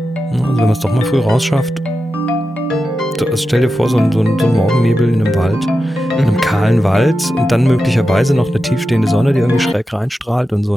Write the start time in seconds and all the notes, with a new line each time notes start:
Already playing: E3 G3
0.16 B3 D5
0.44 G3 D4
0.59 F5
0.86 D4 D5
1.00 E3 B4
1.14 G3 D5
1.29 G4 B5
1.43 B4
1.58 B4
1.85 B3 D5
2.13 G3 D4
2.28 F5
2.56 D4 D5
2.70 D3 A#4 E5
2.84 G3 C5
2.99 G4 C6
3.13 A#4
3.27 A#4
3.55 A#3 G4 C5
3.83 G3 C4
3.98 E3 E5
4.26 C4 C5
4.40 D3 A#4 E5
4.54 G3 C5
4.69 G4 C6
4.83 A#4
4.97 A#4
5.25 A#3 G4 C5
5.53 G3 C4
5.68 E3 E5
5.96 C4 C5
6.10 D3 C5 E5
6.24 F3 C5
6.38 A4 C6
6.53 A4
6.67 C5
6.95 A3 F4 D5
7.23 F3 C4
7.37 E3 F5
7.66 C4 D5
7.79 D3 C5 E5
7.94 F3 C5
8.08 A4 C6
8.23 A4
8.36 C5
8.64 A3 F4 D5
8.93 F3 C4
9.07 E3 F5
9.35 C4 D5
9.49 D3 C4 F4 A#4
9.64 G3 F5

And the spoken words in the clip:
ne, also wenn man es doch mal früh rausschafft, also stell dir vor, so ein, so, ein, so ein Morgennebel in einem Wald, in einem mhm. kahlen Wald und dann möglicherweise noch eine tiefstehende Sonne, die irgendwie schräg reinstrahlt und so